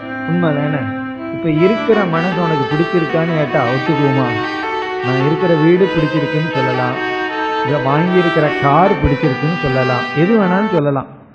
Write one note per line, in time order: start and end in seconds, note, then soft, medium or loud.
0.03 1.16 C4 medium
1.18 1.74 E4 medium
1.56 1.92 E4 medium
1.75 1.93 D4 medium
1.93 2.12 C4 medium
1.93 2.01 F#4 medium
2.13 2.34 B3 medium
2.13 2.34 G4 medium
2.32 2.69 G3 medium
2.32 2.72 A4 medium
2.70 3.10 A3 medium
2.70 3.11 G4 medium
3.09 3.48 B3 medium
3.09 3.31 F#4 medium
3.29 3.48 E4 medium
3.47 4.63 D#4 medium
3.47 3.69 F#4 medium
3.68 3.88 G4 medium
3.87 4.24 A4 medium
4.25 4.46 F#4 medium
4.44 4.64 G4 medium
4.62 5.77 F#4 medium
4.62 4.84 A4 medium
4.82 5.01 F#4 medium
5.01 5.22 G4 medium
5.20 5.39 A4 medium
5.40 5.77 A4 medium
5.78 8.04 D#4 medium
5.78 6.00 B4 medium
5.98 6.18 C5 medium
6.17 6.54 B4 medium
6.55 6.76 A4 medium
6.74 6.93 G4 medium
6.93 7.30 F#4 medium
7.31 7.70 A4 medium
7.69 7.90 B4 medium
7.89 8.08 A4 medium
8.08 8.48 E4 medium
8.08 8.45 G4 medium
8.46 8.87 D4 medium
8.46 8.84 F#4 medium
8.85 9.24 C4 medium
8.85 8.93 A4 medium
9.05 9.25 B4 medium
9.23 9.84 B3 medium
9.23 10.39 G4 medium
9.82 10.03 A3 medium
10.02 10.20 B3 medium
10.20 10.39 C4 medium
10.40 10.79 A3 medium
10.40 10.79 A4 medium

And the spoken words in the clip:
உண்மைதானே? இப்ப இருக்கிற மனசு உனக்கு பிடிச்சிருக்கான்னு கேட்டா ஒத்துக்குவோமா? நான் இருக்கிற வீடு பிடிச்சிருக்குன்னு சொல்லலாம். வாங்கி இருக்கிற கார் பிடிச்சிருக்குன்னு சொல்லலாம். எது வேணாலும் சொல்லலாம்.